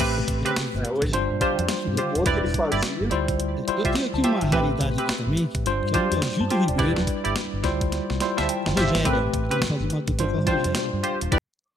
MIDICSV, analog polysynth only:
0, 0, Header, 1, 2, 480
1, 0, Start_track
1, 0, Time_signature, 4, 2, 24, 8
1, 0, Key_signature, 0, "minor"
1, 0, Tempo, 566038
1, 9653, End_track
2, 0, Start_track
2, 0, Title_t, "Analog polysynth"
2, 0, Program_c, 0, 90
2, 0, Note_on_c, 0, 60, 83
2, 0, Note_on_c, 0, 67, 78
2, 0, Note_on_c, 0, 71, 99
2, 124, Note_off_c, 0, 60, 0
2, 125, Note_off_c, 0, 67, 0
2, 126, Note_off_c, 0, 71, 0
2, 382, Note_on_c, 0, 60, 86
2, 383, Note_on_c, 0, 67, 76
2, 386, Note_on_c, 0, 71, 96
2, 462, Note_off_c, 0, 60, 0
2, 463, Note_off_c, 0, 67, 0
2, 465, Note_off_c, 0, 71, 0
2, 1197, Note_on_c, 0, 65, 79
2, 1199, Note_on_c, 0, 67, 74
2, 1202, Note_on_c, 0, 72, 82
2, 1325, Note_off_c, 0, 65, 0
2, 1326, Note_off_c, 0, 67, 0
2, 1328, Note_off_c, 0, 72, 0
2, 1679, Note_on_c, 0, 65, 72
2, 1681, Note_on_c, 0, 67, 65
2, 1683, Note_on_c, 0, 72, 77
2, 1806, Note_off_c, 0, 65, 0
2, 1807, Note_off_c, 0, 67, 0
2, 1808, Note_off_c, 0, 72, 0
2, 1916, Note_on_c, 0, 64, 89
2, 1917, Note_on_c, 0, 67, 80
2, 1921, Note_on_c, 0, 74, 93
2, 2045, Note_off_c, 0, 64, 0
2, 2045, Note_off_c, 0, 67, 0
2, 2047, Note_off_c, 0, 74, 0
2, 2302, Note_on_c, 0, 64, 87
2, 2304, Note_on_c, 0, 67, 73
2, 2308, Note_on_c, 0, 74, 92
2, 2383, Note_off_c, 0, 64, 0
2, 2383, Note_off_c, 0, 67, 0
2, 2385, Note_off_c, 0, 74, 0
2, 3263, Note_on_c, 0, 65, 85
2, 3265, Note_on_c, 0, 67, 74
2, 3267, Note_on_c, 0, 72, 72
2, 3267, Note_on_c, 0, 76, 85
2, 3343, Note_off_c, 0, 65, 0
2, 3344, Note_off_c, 0, 67, 0
2, 3345, Note_off_c, 0, 72, 0
2, 3345, Note_off_c, 0, 76, 0
2, 3595, Note_on_c, 0, 65, 77
2, 3596, Note_on_c, 0, 67, 67
2, 3597, Note_on_c, 0, 72, 68
2, 3598, Note_on_c, 0, 76, 86
2, 3724, Note_off_c, 0, 65, 0
2, 3724, Note_off_c, 0, 67, 0
2, 3725, Note_off_c, 0, 72, 0
2, 3725, Note_off_c, 0, 76, 0
2, 3834, Note_on_c, 0, 60, 82
2, 3835, Note_on_c, 0, 67, 78
2, 3839, Note_on_c, 0, 71, 101
2, 3964, Note_off_c, 0, 60, 0
2, 3964, Note_off_c, 0, 67, 0
2, 3966, Note_off_c, 0, 71, 0
2, 4222, Note_on_c, 0, 60, 82
2, 4225, Note_on_c, 0, 67, 75
2, 4227, Note_on_c, 0, 71, 90
2, 4303, Note_off_c, 0, 60, 0
2, 4304, Note_off_c, 0, 67, 0
2, 4305, Note_off_c, 0, 71, 0
2, 5034, Note_on_c, 0, 65, 78
2, 5036, Note_on_c, 0, 67, 71
2, 5039, Note_on_c, 0, 72, 80
2, 5164, Note_off_c, 0, 65, 0
2, 5164, Note_off_c, 0, 67, 0
2, 5166, Note_off_c, 0, 72, 0
2, 5516, Note_on_c, 0, 65, 76
2, 5518, Note_on_c, 0, 67, 71
2, 5521, Note_on_c, 0, 72, 80
2, 5644, Note_off_c, 0, 65, 0
2, 5646, Note_off_c, 0, 67, 0
2, 5647, Note_off_c, 0, 72, 0
2, 5751, Note_on_c, 0, 64, 90
2, 5755, Note_on_c, 0, 67, 81
2, 5758, Note_on_c, 0, 74, 89
2, 5882, Note_off_c, 0, 64, 0
2, 5884, Note_off_c, 0, 67, 0
2, 5886, Note_off_c, 0, 74, 0
2, 6140, Note_on_c, 0, 64, 82
2, 6144, Note_on_c, 0, 67, 76
2, 6146, Note_on_c, 0, 74, 87
2, 6222, Note_off_c, 0, 64, 0
2, 6224, Note_off_c, 0, 67, 0
2, 6225, Note_off_c, 0, 74, 0
2, 7098, Note_on_c, 0, 65, 76
2, 7101, Note_on_c, 0, 67, 75
2, 7103, Note_on_c, 0, 72, 77
2, 7104, Note_on_c, 0, 76, 86
2, 7181, Note_off_c, 0, 65, 0
2, 7182, Note_off_c, 0, 67, 0
2, 7183, Note_off_c, 0, 72, 0
2, 7184, Note_off_c, 0, 76, 0
2, 7434, Note_on_c, 0, 65, 77
2, 7435, Note_on_c, 0, 67, 74
2, 7438, Note_on_c, 0, 72, 67
2, 7440, Note_on_c, 0, 76, 81
2, 7563, Note_off_c, 0, 65, 0
2, 7564, Note_off_c, 0, 67, 0
2, 7565, Note_off_c, 0, 72, 0
2, 7566, Note_off_c, 0, 76, 0
2, 7672, Note_on_c, 0, 60, 89
2, 7675, Note_on_c, 0, 67, 78
2, 7678, Note_on_c, 0, 71, 88
2, 7803, Note_off_c, 0, 60, 0
2, 7804, Note_off_c, 0, 67, 0
2, 7805, Note_off_c, 0, 71, 0
2, 8060, Note_on_c, 0, 60, 77
2, 8064, Note_on_c, 0, 67, 78
2, 8066, Note_on_c, 0, 71, 92
2, 8142, Note_off_c, 0, 60, 0
2, 8144, Note_off_c, 0, 67, 0
2, 8145, Note_off_c, 0, 71, 0
2, 8875, Note_on_c, 0, 65, 75
2, 8877, Note_on_c, 0, 67, 72
2, 8879, Note_on_c, 0, 72, 87
2, 9004, Note_off_c, 0, 65, 0
2, 9005, Note_off_c, 0, 67, 0
2, 9006, Note_off_c, 0, 72, 0
2, 9355, Note_on_c, 0, 65, 78
2, 9357, Note_on_c, 0, 67, 74
2, 9360, Note_on_c, 0, 72, 85
2, 9484, Note_off_c, 0, 65, 0
2, 9485, Note_off_c, 0, 67, 0
2, 9487, Note_off_c, 0, 72, 0
2, 9595, Note_on_c, 0, 64, 81
2, 9598, Note_on_c, 0, 67, 86
2, 9600, Note_on_c, 0, 74, 98
2, 9653, Note_off_c, 0, 64, 0
2, 9653, Note_off_c, 0, 67, 0
2, 9653, Note_off_c, 0, 74, 0
2, 9653, End_track
0, 0, End_of_file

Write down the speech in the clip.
Com as piadas É, que hoje, O humor que ele fazia. É, eu tenho aqui uma raridade aqui também, que é um do Agildo Ribeiro com a Rogéria. Ele fazia uma dupla com a Rogéria.